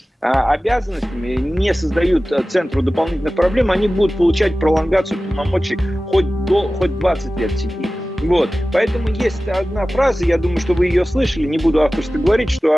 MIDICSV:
0, 0, Header, 1, 4, 480
1, 0, Start_track
1, 0, Tempo, 681818
1, 241, Time_signature, 4, 2, 24, 8
1, 8861, End_track
2, 0, Start_track
2, 0, Title_t, "Ambient pad"
2, 0, Program_c, 0, 92
2, 241, Note_on_c, 0, 55, 79
2, 246, Note_on_c, 0, 67, 80
2, 7922, Note_on_c, 0, 60, 82
2, 7927, Note_on_c, 0, 72, 80
2, 7933, Note_off_c, 0, 55, 0
2, 7935, Note_off_c, 0, 67, 0
2, 8861, Note_off_c, 0, 60, 0
2, 8861, Note_off_c, 0, 72, 0
2, 8861, End_track
3, 0, Start_track
3, 0, Title_t, "808-style bass"
3, 0, Program_c, 1, 38
3, 239, Note_on_c, 1, 29, 79
3, 365, Note_off_c, 1, 29, 0
3, 480, Note_on_c, 1, 29, 91
3, 1076, Note_off_c, 1, 29, 0
3, 1107, Note_on_c, 1, 36, 84
3, 1424, Note_off_c, 1, 36, 0
3, 1442, Note_on_c, 1, 29, 81
3, 1567, Note_off_c, 1, 29, 0
3, 1928, Note_on_c, 1, 41, 80
3, 2050, Note_off_c, 1, 41, 0
3, 2162, Note_on_c, 1, 29, 87
3, 2287, Note_off_c, 1, 29, 0
3, 2404, Note_on_c, 1, 29, 90
3, 2998, Note_off_c, 1, 29, 0
3, 3024, Note_on_c, 1, 36, 78
3, 3343, Note_off_c, 1, 36, 0
3, 3357, Note_on_c, 1, 29, 80
3, 3484, Note_off_c, 1, 29, 0
3, 3841, Note_on_c, 1, 41, 85
3, 3966, Note_off_c, 1, 41, 0
3, 4075, Note_on_c, 1, 36, 86
3, 4204, Note_off_c, 1, 36, 0
3, 4323, Note_on_c, 1, 36, 88
3, 4917, Note_off_c, 1, 36, 0
3, 4938, Note_on_c, 1, 31, 75
3, 5260, Note_off_c, 1, 31, 0
3, 5284, Note_on_c, 1, 36, 79
3, 5408, Note_off_c, 1, 36, 0
3, 5760, Note_on_c, 1, 31, 85
3, 5886, Note_off_c, 1, 31, 0
3, 6004, Note_on_c, 1, 36, 89
3, 6128, Note_off_c, 1, 36, 0
3, 6246, Note_on_c, 1, 36, 86
3, 6839, Note_off_c, 1, 36, 0
3, 6867, Note_on_c, 1, 31, 76
3, 7184, Note_off_c, 1, 31, 0
3, 7204, Note_on_c, 1, 36, 79
3, 7328, Note_off_c, 1, 36, 0
3, 7347, Note_on_c, 1, 36, 97
3, 7798, Note_off_c, 1, 36, 0
3, 7827, Note_on_c, 1, 34, 84
3, 7911, Note_off_c, 1, 34, 0
3, 7924, Note_on_c, 1, 29, 86
3, 8048, Note_off_c, 1, 29, 0
3, 8165, Note_on_c, 1, 29, 90
3, 8758, Note_off_c, 1, 29, 0
3, 8785, Note_on_c, 1, 36, 82
3, 8861, Note_off_c, 1, 36, 0
3, 8861, End_track
4, 0, Start_track
4, 0, Title_t, "Drums"
4, 239, Note_on_c, 9, 36, 93
4, 240, Note_on_c, 9, 42, 69
4, 310, Note_off_c, 9, 36, 0
4, 311, Note_off_c, 9, 42, 0
4, 488, Note_on_c, 9, 42, 64
4, 559, Note_off_c, 9, 42, 0
4, 722, Note_on_c, 9, 42, 75
4, 723, Note_on_c, 9, 38, 107
4, 793, Note_off_c, 9, 38, 0
4, 793, Note_off_c, 9, 42, 0
4, 965, Note_on_c, 9, 36, 76
4, 969, Note_on_c, 9, 42, 53
4, 1035, Note_off_c, 9, 36, 0
4, 1040, Note_off_c, 9, 42, 0
4, 1106, Note_on_c, 9, 36, 73
4, 1177, Note_off_c, 9, 36, 0
4, 1204, Note_on_c, 9, 42, 70
4, 1274, Note_off_c, 9, 42, 0
4, 1343, Note_on_c, 9, 38, 37
4, 1413, Note_off_c, 9, 38, 0
4, 1439, Note_on_c, 9, 42, 56
4, 1510, Note_off_c, 9, 42, 0
4, 1585, Note_on_c, 9, 42, 37
4, 1655, Note_off_c, 9, 42, 0
4, 1674, Note_on_c, 9, 42, 65
4, 1676, Note_on_c, 9, 38, 99
4, 1745, Note_off_c, 9, 42, 0
4, 1747, Note_off_c, 9, 38, 0
4, 1913, Note_on_c, 9, 42, 56
4, 1926, Note_on_c, 9, 36, 78
4, 1984, Note_off_c, 9, 42, 0
4, 1997, Note_off_c, 9, 36, 0
4, 2073, Note_on_c, 9, 38, 37
4, 2143, Note_off_c, 9, 38, 0
4, 2160, Note_on_c, 9, 42, 75
4, 2230, Note_off_c, 9, 42, 0
4, 2306, Note_on_c, 9, 42, 42
4, 2376, Note_off_c, 9, 42, 0
4, 2407, Note_on_c, 9, 42, 65
4, 2409, Note_on_c, 9, 38, 33
4, 2477, Note_off_c, 9, 42, 0
4, 2479, Note_off_c, 9, 38, 0
4, 2543, Note_on_c, 9, 36, 78
4, 2614, Note_off_c, 9, 36, 0
4, 2641, Note_on_c, 9, 38, 97
4, 2641, Note_on_c, 9, 42, 82
4, 2711, Note_off_c, 9, 38, 0
4, 2712, Note_off_c, 9, 42, 0
4, 2783, Note_on_c, 9, 42, 34
4, 2853, Note_off_c, 9, 42, 0
4, 2879, Note_on_c, 9, 42, 55
4, 2950, Note_off_c, 9, 42, 0
4, 3116, Note_on_c, 9, 42, 70
4, 3186, Note_off_c, 9, 42, 0
4, 3356, Note_on_c, 9, 36, 81
4, 3359, Note_on_c, 9, 42, 54
4, 3427, Note_off_c, 9, 36, 0
4, 3429, Note_off_c, 9, 42, 0
4, 3498, Note_on_c, 9, 42, 37
4, 3569, Note_off_c, 9, 42, 0
4, 3598, Note_on_c, 9, 38, 100
4, 3600, Note_on_c, 9, 42, 66
4, 3669, Note_off_c, 9, 38, 0
4, 3671, Note_off_c, 9, 42, 0
4, 3739, Note_on_c, 9, 36, 86
4, 3810, Note_off_c, 9, 36, 0
4, 3838, Note_on_c, 9, 42, 60
4, 3840, Note_on_c, 9, 36, 81
4, 3908, Note_off_c, 9, 42, 0
4, 3911, Note_off_c, 9, 36, 0
4, 4074, Note_on_c, 9, 36, 88
4, 4083, Note_on_c, 9, 42, 66
4, 4145, Note_off_c, 9, 36, 0
4, 4153, Note_off_c, 9, 42, 0
4, 4315, Note_on_c, 9, 42, 58
4, 4385, Note_off_c, 9, 42, 0
4, 4557, Note_on_c, 9, 42, 79
4, 4561, Note_on_c, 9, 38, 97
4, 4627, Note_off_c, 9, 42, 0
4, 4631, Note_off_c, 9, 38, 0
4, 4797, Note_on_c, 9, 42, 64
4, 4803, Note_on_c, 9, 36, 72
4, 4868, Note_off_c, 9, 42, 0
4, 4873, Note_off_c, 9, 36, 0
4, 4937, Note_on_c, 9, 36, 82
4, 5007, Note_off_c, 9, 36, 0
4, 5035, Note_on_c, 9, 42, 68
4, 5105, Note_off_c, 9, 42, 0
4, 5186, Note_on_c, 9, 38, 39
4, 5257, Note_off_c, 9, 38, 0
4, 5272, Note_on_c, 9, 42, 61
4, 5342, Note_off_c, 9, 42, 0
4, 5415, Note_on_c, 9, 42, 33
4, 5486, Note_off_c, 9, 42, 0
4, 5518, Note_on_c, 9, 42, 75
4, 5520, Note_on_c, 9, 38, 91
4, 5589, Note_off_c, 9, 42, 0
4, 5590, Note_off_c, 9, 38, 0
4, 5759, Note_on_c, 9, 36, 78
4, 5759, Note_on_c, 9, 42, 57
4, 5830, Note_off_c, 9, 36, 0
4, 5830, Note_off_c, 9, 42, 0
4, 5907, Note_on_c, 9, 38, 37
4, 5977, Note_off_c, 9, 38, 0
4, 5998, Note_on_c, 9, 42, 84
4, 6068, Note_off_c, 9, 42, 0
4, 6141, Note_on_c, 9, 42, 40
4, 6211, Note_off_c, 9, 42, 0
4, 6245, Note_on_c, 9, 42, 63
4, 6247, Note_on_c, 9, 38, 37
4, 6315, Note_off_c, 9, 42, 0
4, 6317, Note_off_c, 9, 38, 0
4, 6384, Note_on_c, 9, 36, 83
4, 6455, Note_off_c, 9, 36, 0
4, 6475, Note_on_c, 9, 42, 82
4, 6480, Note_on_c, 9, 38, 105
4, 6545, Note_off_c, 9, 42, 0
4, 6550, Note_off_c, 9, 38, 0
4, 6619, Note_on_c, 9, 42, 35
4, 6689, Note_off_c, 9, 42, 0
4, 6716, Note_on_c, 9, 42, 64
4, 6787, Note_off_c, 9, 42, 0
4, 6964, Note_on_c, 9, 42, 72
4, 7034, Note_off_c, 9, 42, 0
4, 7202, Note_on_c, 9, 36, 82
4, 7206, Note_on_c, 9, 42, 66
4, 7272, Note_off_c, 9, 36, 0
4, 7276, Note_off_c, 9, 42, 0
4, 7342, Note_on_c, 9, 42, 33
4, 7412, Note_off_c, 9, 42, 0
4, 7438, Note_on_c, 9, 42, 72
4, 7440, Note_on_c, 9, 38, 105
4, 7508, Note_off_c, 9, 42, 0
4, 7510, Note_off_c, 9, 38, 0
4, 7584, Note_on_c, 9, 36, 81
4, 7654, Note_off_c, 9, 36, 0
4, 7677, Note_on_c, 9, 36, 70
4, 7677, Note_on_c, 9, 42, 57
4, 7747, Note_off_c, 9, 36, 0
4, 7747, Note_off_c, 9, 42, 0
4, 7915, Note_on_c, 9, 42, 65
4, 7922, Note_on_c, 9, 36, 101
4, 7986, Note_off_c, 9, 42, 0
4, 7993, Note_off_c, 9, 36, 0
4, 8159, Note_on_c, 9, 42, 64
4, 8229, Note_off_c, 9, 42, 0
4, 8393, Note_on_c, 9, 42, 74
4, 8399, Note_on_c, 9, 38, 99
4, 8463, Note_off_c, 9, 42, 0
4, 8470, Note_off_c, 9, 38, 0
4, 8634, Note_on_c, 9, 42, 64
4, 8638, Note_on_c, 9, 36, 89
4, 8704, Note_off_c, 9, 42, 0
4, 8708, Note_off_c, 9, 36, 0
4, 8784, Note_on_c, 9, 36, 82
4, 8854, Note_off_c, 9, 36, 0
4, 8861, End_track
0, 0, End_of_file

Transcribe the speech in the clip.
а, обязанностями, не создают э, центру дополнительных проблем, они будут получать пролонгацию полномочий хоть, до, хоть 20 лет сиди. Вот. Поэтому есть одна фраза, я думаю, что вы ее слышали, не буду авторство говорить, что